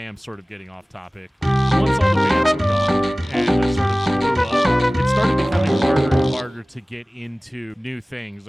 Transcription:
1.42 C2 G4, bombo low, high conga, high timbale, long guiro
1.71 C4 D#4 G4, bombo rim, high conga, high timbale, short guiro
1.86 A#4, high timbale, short guiro
2.00 G2 C5, bombo low, high conga, high timbale, long guiro
2.15 C4 D#4 G4 A#4
2.29 D#2 C4 D#4 G4 C5, bombo rim, high conga, high timbale, low timbale, short guiro
2.45 D#5, bombo rim, high timbale, short guiro
2.59 G1 D5, bombo low, high conga, high timbale, long guiro
2.88 B3 D4 G4, bombo rim, high conga, high timbale, short guiro
3.03 high timbale, short guiro
3.18 D2, bombo low, high conga, high timbale, long guiro
3.33 B3 D4 F4
3.47 B1 B3 D4 G4, bombo rim, high conga, high timbale, short guiro
3.63 bombo rim, high timbale, short guiro
3.76 G1 G4, bombo low, high conga, high timbale, long guiro
4.06 B3 D4 G4, bombo rim, high conga, high timbale, short guiro
4.21 A#4, high timbale, short guiro
4.35 D2 B4, bombo low, high conga, high timbale, long guiro
4.51 B3 D4 G4 D5
4.65 B1 B3 D4 F4 B4, bombo rim, high conga, high timbale, low timbale, short guiro
4.79 B4, high timbale, short guiro
4.94 C2 C5, bombo low, high conga, high timbale, long guiro
5.23 C4 D#4 G4, bombo rim, high conga, high timbale, short guiro
5.38 high timbale, short guiro
5.52 G2, bombo low, high conga, high timbale, long guiro
5.67 C4 D#4 G4, high conga, low timbale
5.82 D#2 C4 D#4 G4, bombo rim, low timbale, short guiro
5.96 bombo rim, low conga, low timbale, short guiro
6.11 C2 C4 D#4 G4, bombo low, low conga, low timbale, long guiro

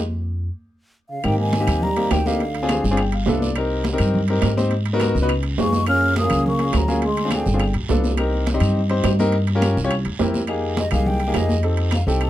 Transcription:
Already playing: F2
1.09 C#3 F5
1.24 G#2 D#3 A#3 C4 D#4 G4 G5, high conga, high timbale, long guiro, claves
1.39 D#3 G#5, high conga
1.53 high conga, high timbale, low timbale, short guiro
1.60 A#3 C4 D#4 G4
1.67 D#2, low conga, high timbale, short guiro, claves
1.82 G3 A#5, high conga, low conga, long guiro
1.97 A#3 C4 D#4 G4, high conga, high timbale
2.11 D2 D#3 G5, high conga, high timbale, low timbale, short guiro, claves
2.26 D3 A#3 C4 D#4 G4 F5, high conga, short guiro
2.40 high conga, high timbale, long guiro
2.55 high conga, high timbale
2.63 C4 D4 F4 G#4
2.69 high conga, high timbale, low timbale, short guiro, claves
2.84 G1 G#5, high conga, short guiro
2.91 C4 D4 F4 G#4
2.97 G5, high conga, high timbale, long guiro, claves
3.12 F5, high conga, high timbale
3.26 C2 B3 D4 F4 A4 E5, high conga, low timbale, short guiro
3.42 D5, high conga, short guiro
3.56 C4 D#4 G4 A#4, high conga, high timbale, long guiro, claves
3.70 high conga
3.84 high conga, high timbale, low timbale, short guiro
3.93 C4 D#4 G4 A#4
3.98 G2, low conga, high timbale, short guiro, claves
4.14 high conga, low conga, long guiro
4.28 C4 D#4 G4 A#4, high conga, high timbale
4.42 G#2, high conga, high timbale, low timbale, short guiro, claves
4.57 C4 D#4 G4 C5, high conga, short guiro
4.71 high conga, high timbale, long guiro
4.86 high conga, high timbale
4.93 B3 D#4 F#4 A#4
5.00 high conga, high timbale, low timbale, short guiro, claves
5.15 C#2, high conga, short guiro
5.22 B3 D#4 F#4 B4
5.29 high conga, high timbale, long guiro, claves
5.43 high conga, high timbale
5.58 F#2 G#3 B3 D#4 F4 G#4 C#6, high conga, low timbale, short guiro
5.73 high conga, short guiro
5.86 A#3 C#4 F4 G#4 F6, high conga, high timbale, long guiro, claves
6.02 high conga
6.16 A#3 D#6, high conga, high timbale, low timbale, short guiro
6.23 A#3 C#4 F4 G#4
6.30 C#2, low conga, high timbale, short guiro, claves
6.46 A#3 C#6, high conga, low conga, long guiro
6.58 A#3 C#4 F4 G#4, high conga, high timbale
6.73 D2 F#3, high conga, high timbale, low timbale, short guiro, claves
6.77 A#5
6.88 A#3 C#4 F4 G#4, high conga, short guiro
7.02 G#3 C6, high conga, high timbale, long guiro
7.17 high conga, high timbale
7.25 C4 D4 F4 G#4
7.31 D3 G5, high conga, high timbale, low timbale, short guiro, claves
7.46 G1, high conga, short guiro
7.54 C4 D4 F4 G#4
7.60 high conga, high timbale, long guiro, claves
7.74 B1, high conga, high timbale
7.89 C2 B3 D4 F4 A4, high conga, low timbale, short guiro
8.04 high conga, short guiro
8.17 C4 D#4 G4 A#4, high conga, high timbale, long guiro, claves
8.33 high conga
8.47 high conga, high timbale, low timbale, short guiro
8.54 C4 D#4 G4 C5
8.60 G2, low conga, high timbale, short guiro, claves
8.75 high conga, long guiro
8.90 C4 D#4 G4 C5, high conga, high timbale
9.04 G2, high conga, high timbale, low timbale, short guiro, claves
9.19 C4 D#4 G4 A#4, high conga, short guiro
9.32 high conga, high timbale, long guiro
9.47 high conga, high timbale
9.55 C#4 F4 G4 A#4
9.62 high conga, high timbale, low timbale, short guiro, claves
9.77 C2, high conga, short guiro
9.84 C#4 F4 G4 C#5
9.91 high conga, high timbale, long guiro, claves
10.05 E2, high conga, high timbale
10.19 F2 C4 E4 G4 A#4, high conga, low timbale, short guiro
10.34 high conga, short guiro
10.47 A#3 D#4 G4 G#4, high conga, high timbale, long guiro, claves
10.63 high conga
10.77 D#5, high conga, high timbale, low timbale, short guiro
10.91 C2 A#3 D#4 G4 G#4 F5, low conga, high timbale, short guiro, claves
11.06 G5, high conga, low conga, long guiro
11.20 high conga, high timbale
11.27 A#3 D#4 G4 G#4
11.34 F2 D#5, high conga, high timbale, low timbale, short guiro, claves
11.49 high conga, short guiro
11.63 C4 D#4 G4 A4, high conga, high timbale, long guiro
11.77 high conga, high timbale
11.91 F5, high conga, high timbale, low timbale, short guiro, claves
12.07 C2 C4 D#4 G4 A4 G5, high conga, short guiro
12.21 A5, high conga, high timbale, long guiro, claves

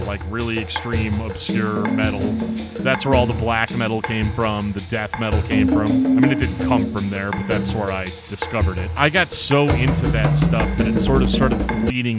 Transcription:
0.02 cowbell, djembe slap, shekere
0.21 bombo rim, djembe bass
0.39 bombo rim, djembe bass, shekere
0.57 bombo rim, cowbell, djembe slap
0.76 bombo rim, djembe slap, shekere
0.93 bombo low, cowbell, djembe bass, shekere
1.12 djembe slap, djembe tone, shekere
1.30 bombo rim, cowbell, djembe slap
1.49 G3, bombo rim, shekere
1.67 bombo rim, djembe slap
1.76 A3
1.85 C4, bombo rim, cowbell
2.03 bombo low, djembe bass, shekere
2.19 C4, cowbell, shekere
2.23 A3, djembe slap
2.39 A3, bombo rim, shekere
2.57 djembe slap, djembe tone, shekere
2.76 G3, cowbell
2.95 bombo rim
3.05 C4
3.13 A3, bombo low, cowbell, djembe bass, shekere
3.30 djembe slap, djembe tone, shekere
3.50 djembe slap
3.68 G3, bombo rim, shekere
3.86 bombo rim, djembe slap
4.04 bombo rim, cowbell, djembe tone
4.22 bombo low, djembe bass, shekere
4.40 cowbell, djembe slap, shekere
4.59 bombo rim, shekere
4.78 djembe slap, djembe tone, shekere
4.94 cowbell
5.14 bombo rim
5.32 bombo low, cowbell, djembe bass, shekere
5.51 C4, djembe slap, djembe tone, shekere
5.68 D4, bombo rim, cowbell, djembe slap
5.86 C4, bombo rim, shekere
6.05 C4, bombo rim, djembe slap
6.22 D4, bombo rim, cowbell, djembe tone
6.41 bombo low, djembe bass, shekere
6.59 C4, cowbell, djembe slap, shekere
6.71 C4
6.77 A3, shekere
6.96 djembe slap, djembe tone, shekere
7.15 cowbell
7.33 G3, bombo rim
7.50 G3, bombo low, cowbell, djembe bass, shekere
7.69 bombo rim, djembe slap, djembe tone, shekere
7.87 cowbell, shekere
8.05 bombo rim, djembe slap, shekere
8.24 shekere
8.42 bombo rim, cowbell, djembe tone
8.60 bombo low, djembe bass, shekere
8.78 bombo rim, cowbell, djembe slap
8.96 bombo rim, djembe slap, shekere
9.13 bombo rim, djembe slap, djembe tone, shekere
9.32 cowbell, djembe slap, shekere
9.51 bombo rim
9.68 D3, bombo low, cowbell, djembe slap, djembe bass, shekere
9.87 E3, djembe slap, djembe tone, shekere
10.04 D3, bombo rim, cowbell, djembe tone, shekere
10.24 D3, djembe slap, shekere
10.42 E3, djembe slap, djembe tone
10.60 G3, bombo rim, cowbell, djembe tone, shekere
10.78 A3, bombo low, djembe bass, shekere
10.96 G3, bombo rim, cowbell, djembe slap, djembe tone
11.07 djembe tone
11.14 G3, djembe slap, djembe tone, shekere
11.24 djembe tone
11.33 A3, shekere
11.42 djembe tone
11.51 G3, cowbell, djembe tone
11.60 djembe tone
11.69 A3, bombo rim, djembe slap
11.83 A3

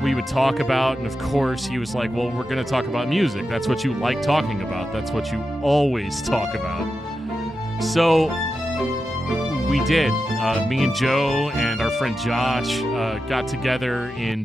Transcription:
Already playing: F2 C5 F5
0.09 C4 C5
0.33 A#1 D4 A#4 D5 F5
0.59 F4 F5
0.84 C2 C4 G4 C5 E5
1.37 G5
1.63 G3 G4 A#5
1.88 F1 A3 F4 A4 C5
2.14 C4 A4 C5
2.40 F1 A4 C5
2.64 E4 G4 A4 E5
2.90 F1 D4 F4 D5
3.15 C4 A#4 C5
3.39 F1 A#3 A4 A#4
3.65 A3 A4 C#5
3.89 G1 A#3 G4 A#4 D5
4.14 D4 D5
4.40 A1 A3 E4 A4 C#5
4.66 C#4 C#5 E5
4.93 D2 D4 F4 D5 F5
6.00 D2 A4 A5
6.26 A3 F4 F5 F6
6.52 C#2 C#5 C#6
6.78 A3 E4 A4 A5
7.03 D2 A4 A5
7.29 A3 F4 A#4 A#5
7.54 A1 A2 A4 A5
7.79 A3 F4
8.04 F1 F2 C5 C6
8.28 A3 F4 A5 A6
8.53 E1 E2 E5 E6
8.78 C4 G4 C5 C6
9.03 F1 F2 C5 C6
9.29 A3 F4 D5 D6
9.53 C2 C5 C6
9.79 A3 F4
10.04 A1 A2 A3 F4 C5 C6
10.28 A1 A2 A3 F4 A5 A6
10.52 G1 G2 A#3 E4 E5 E6
10.77 G1 G2 A#3 E4 D5 D6
11.03 A1 A2 A3 F4 C5 C6
11.27 A1 A2 A3 F4 A5 A6
11.53 D2 D3 A#3 F4 F5 F6
11.78 D2 D3 A#3 F4 D5 D6
12.04 A#1 A#2 D4 F4 A#4 A#5
12.30 F5 F6
12.55 D4 G4 D5 D6
12.82 A#4 A#5
13.08 C2 C3 E4 G4 G5
13.61 D4
13.89 E4 G4
14.15 F1 F2 A4

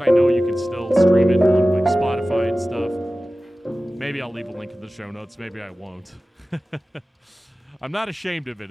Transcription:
0.07 F4 C5
0.91 C5
0.96 F#2 F#3 A#3 F4 C#5
1.41 F#4 D#5
1.86 G#4 F5
2.30 F4 C#5
2.75 D4 A#4
3.65 A#2 D3 A3 F4 C5
4.36 F4 D5
4.54 F4 C5
5.38 A4
5.44 D4 A#4

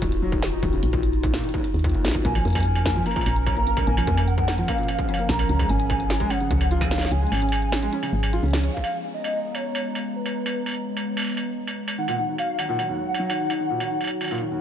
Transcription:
Already playing: D#4 F4 F#4
0.02 D#1, kick, closed hi-hat
0.12 closed hi-hat
0.22 F#3
0.32 D#3, kick, closed hi-hat
0.42 D#3, snare, closed hi-hat
0.53 D#4
0.63 D#1 D#3, kick, closed hi-hat
0.73 C#3, closed hi-hat
0.83 A#1 D#3, closed hi-hat
0.93 D#3, kick, closed hi-hat
1.03 closed hi-hat
1.13 closed hi-hat
1.23 D#3, kick, closed hi-hat
1.34 A#2, snare, closed hi-hat
1.39 closed hi-hat
1.44 D#3, closed hi-hat
1.49 closed hi-hat
1.54 D#2, kick, closed hi-hat
1.64 closed hi-hat
1.74 D#2, closed hi-hat
1.79 closed hi-hat
1.84 D#3, kick, closed hi-hat
1.90 closed hi-hat
1.95 F#1 D#2, closed hi-hat
2.05 A#1 A#3, snare
2.08 snare
2.11 D#3, kick, snare, closed hi-hat
2.25 A#1 F3 A#3 C#4 A#4 G#5, kick, closed hi-hat
2.35 F3, closed hi-hat, struck metal
2.45 F2 A#3, closed hi-hat
2.48 closed hi-hat
2.50 closed hi-hat
2.53 A#3, kick, closed hi-hat
2.55 closed hi-hat, struck metal
2.58 closed hi-hat
2.60 closed hi-hat
2.63 closed hi-hat
2.76 closed hi-hat, struck metal
2.86 A#3, kick, snare, closed hi-hat
2.96 F3
3.06 A#3 A#5, closed hi-hat, struck metal
3.11 struck metal
3.16 A#2, kick, closed hi-hat, struck metal
3.21 struck metal
3.26 A#1, closed hi-hat, struck metal
3.36 closed hi-hat
3.46 C#4 A#5, kick, closed hi-hat, struck metal
3.57 A#3, closed hi-hat
3.67 A#3, closed hi-hat
3.77 A#4, kick, closed hi-hat, struck metal
3.87 A#1 A#3 G#5, closed hi-hat
3.97 F3, closed hi-hat, struck metal
4.07 F2 A#3, kick, closed hi-hat
4.17 A#3, closed hi-hat, struck metal
4.27 F#5, closed hi-hat
4.38 kick, closed hi-hat
4.48 A#3, snare, closed hi-hat, struck metal
4.58 F3, closed hi-hat
4.68 A#3 F5, kick, closed hi-hat, struck metal
4.78 A#2, closed hi-hat
4.83 closed hi-hat
4.88 closed hi-hat, struck metal
4.94 closed hi-hat
4.99 kick, closed hi-hat
5.09 C#4, closed hi-hat
5.14 struck metal
5.19 A#3, closed hi-hat
5.29 A#1 A#3 A#5, kick, snare, closed hi-hat
5.39 A#4, closed hi-hat, struck metal
5.49 C#2 C#4 G#4, closed hi-hat
5.59 G#3, kick, closed hi-hat, struck metal
5.69 G#1 C#4 G#5, closed hi-hat
5.80 C#4, closed hi-hat
5.90 kick, struck metal
6.00 closed hi-hat
6.10 C#4, snare, closed hi-hat
6.20 G#3, kick, closed hi-hat
6.30 C#4 F#5, closed hi-hat, struck metal
6.40 C#3, closed hi-hat
6.51 C#2, kick, closed hi-hat
6.61 closed hi-hat, struck metal
6.71 F4 F5, closed hi-hat
6.81 C#4, kick, closed hi-hat, struck metal
6.91 C#4, snare, closed hi-hat
6.98 C#5, snare, closed hi-hat, struck metal
7.05 snare
7.11 C#2 C#4 G#5, closed hi-hat
7.22 G#3
7.27 closed hi-hat
7.32 G#1 C#4, struck metal
7.34 struck metal
7.37 struck metal
7.39 C#4, closed hi-hat, struck metal
7.49 closed hi-hat
7.52 closed hi-hat, struck metal
7.56 closed hi-hat
7.62 closed hi-hat
7.72 C#4, snare, closed hi-hat, struck metal
7.82 G#3, closed hi-hat
7.93 C#4, closed hi-hat
8.03 C#3, struck metal
8.13 G#1
8.23 closed hi-hat, struck metal
8.33 F4, closed hi-hat
8.43 C#2 C#4, closed hi-hat
8.46 closed hi-hat
8.48 closed hi-hat
8.51 C#4, snare, closed hi-hat
8.53 closed hi-hat
8.56 closed hi-hat
8.59 closed hi-hat
8.61 C#5, closed hi-hat
8.64 closed hi-hat
8.73 G#3 B3 F5 A#5, kick
8.84 struck metal
9.14 D#5
9.24 struck metal
9.55 C#5, struck metal
9.75 struck metal
9.95 struck metal
10.15 B4
10.26 struck metal
10.46 struck metal
10.66 struck metal
10.69 struck metal
10.71 struck metal
10.74 struck metal
10.97 struck metal
11.17 struck metal
11.19 struck metal
11.22 struck metal
11.24 struck metal
11.27 struck metal
11.30 struck metal
11.32 struck metal
11.35 struck metal
11.37 struck metal
11.68 struck metal
11.88 struck metal
11.98 D#3 F#3 D#4 F#4 F#5
12.08 A#2, struck metal
12.18 D#3
12.28 D#3
12.38 F5, struck metal
12.59 D#3 F#5, struck metal
12.69 A#2
12.79 D#3, struck metal
12.89 D#2
13.14 struck metal
13.19 F#3
13.30 D#3, struck metal
13.40 D#3
13.50 D#4, struck metal
13.60 D#3
13.70 A#2
13.80 D#3, struck metal
13.90 D#3
14.01 struck metal
14.04 struck metal
14.07 struck metal
14.21 D#3, struck metal
14.24 struck metal
14.28 A#2, struck metal
14.31 struck metal
14.34 struck metal
14.38 D#3, struck metal
14.51 D#2

